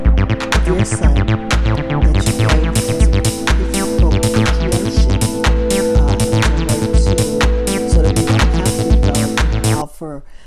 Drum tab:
HH |----------------|--o---o---o---o-|--o---o---o---o-|--o---o---o---o-|
CP |---xx-------x---|----x-------x---|---xx-------x---|----x-------x---|
BD |o---o---o---o---|o---o---o---o---|o---o---o---o---|o---o---o---o---|

HH |--o---o---o---o-|
CP |---xx-------x---|
BD |o---o---o---o---|